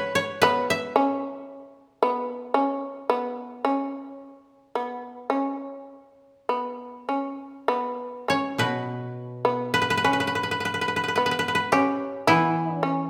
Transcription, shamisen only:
0.00 0.43 C#4 medium
0.43 0.95 B3 medium
0.96 2.02 C#4 medium
2.03 2.54 B3 medium
2.54 3.09 C#4 medium
3.10 3.64 B3 medium
3.65 4.75 C#4 medium
4.75 5.29 B3 medium
5.30 6.49 C#4 medium
6.49 7.08 B3 medium
7.09 7.68 C#4 medium
7.68 8.28 B3 medium
8.28 9.44 C#4 medium
9.45 10.03 B3 medium
10.05 11.17 C#4 medium
11.18 11.72 B3 medium
11.73 12.27 C#4 medium
12.27 12.82 B3 medium
12.83 13.10 C#4 medium

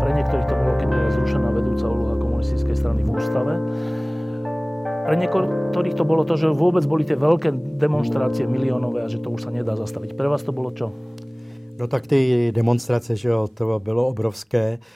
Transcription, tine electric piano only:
0.00 0.77 A#2 medium
0.00 0.79 A#3 medium
0.00 0.80 D4 medium
0.00 0.48 A4 medium
0.00 0.30 C5 medium
0.00 0.11 D5 soft
0.00 0.29 F5 soft
0.00 0.85 A5 medium
0.00 0.86 A#5 medium
0.10 0.27 D5 medium
0.10 0.27 G5 medium
0.29 0.46 C5 soft
0.29 0.46 F5 medium
0.48 0.65 A4 medium
0.48 0.65 D5 medium
0.67 1.02 G4 soft
0.67 0.90 C5 medium
0.80 3.04 C#3 medium
0.80 3.06 G#3 medium
0.86 3.07 D#4 medium
0.86 3.09 F4 medium
0.92 3.10 C5 medium
3.06 5.37 A#2 medium
3.06 5.38 A#3 medium
3.11 3.17 C#4 soft
3.11 4.24 A4 medium
3.17 5.43 D4 medium
3.17 4.26 C5 medium
4.45 4.82 D5 soft
4.45 4.82 A5 soft
4.85 5.03 D5 medium
4.85 5.03 G5 medium
5.05 5.23 C5 soft
5.05 5.23 F5 medium
5.25 5.62 A4 soft
5.25 5.62 D5 soft
5.39 7.98 C#3 medium
5.39 7.99 G#3 medium
5.45 8.00 D#4 medium
5.45 8.02 F4 medium
5.51 8.03 C5 medium
7.93 12.23 A#2 medium
7.99 12.29 A#3 medium
8.05 12.33 D4 medium
8.11 12.36 A4 medium
8.16 12.39 C5 medium

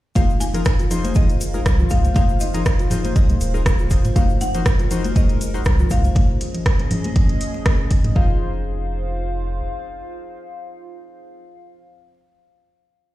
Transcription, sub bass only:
0.16 1.61 F1 loud
1.66 1.84 C2 loud
1.91 2.09 C2 medium
2.16 3.17 F1 loud
3.16 3.34 C2 medium
3.41 3.98 D#1 loud
4.16 5.61 F1 loud
5.66 5.84 C2 loud
5.91 6.09 C2 medium
8.16 9.62 F1 loud

